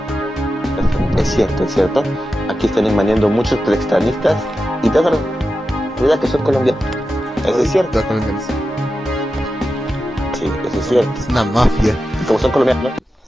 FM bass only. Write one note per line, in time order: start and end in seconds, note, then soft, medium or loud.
0.08 0.19 C#2 loud
0.36 0.47 C#2 loud
0.64 0.75 C#2 loud
0.92 1.02 C#3 loud
1.20 1.31 C#2 loud
1.48 1.59 C#2 loud
1.76 1.87 C#2 loud
2.05 2.15 C#3 loud
2.33 2.43 G#1 loud
2.61 2.71 G#1 loud
2.89 2.99 G#1 loud
3.17 3.27 G#2 loud
3.45 3.55 G#1 loud
3.73 3.83 G#1 loud
4.01 4.11 G#1 loud
4.29 4.39 G#2 loud
4.57 4.67 G#1 loud
4.85 4.95 G#1 loud
5.13 5.23 G#1 loud
5.41 5.51 G#2 loud
5.69 5.79 G#1 loud
5.97 6.07 G#1 loud
6.25 6.35 G#1 loud
6.53 6.63 G#2 loud
6.81 6.91 C#2 loud
7.09 7.20 C#2 loud
7.37 7.47 C#2 loud
7.65 7.75 C#3 loud
7.93 8.04 C#2 loud
8.21 8.32 C#2 loud
8.50 8.60 C#2 loud
8.77 8.88 C#3 medium
9.05 9.16 C#2 loud
9.33 9.44 C#2 loud
9.61 9.72 C#2 loud
9.89 10.00 C#3 loud
10.18 10.28 C#2 loud
10.46 10.56 C#2 loud
10.74 10.84 C#2 loud
11.02 11.12 C#3 loud
11.30 11.40 D#2 loud
11.58 11.68 D#2 loud
11.86 11.96 D#2 loud
12.14 12.24 D#3 loud
12.42 12.52 D#2 loud
12.70 12.80 D#2 loud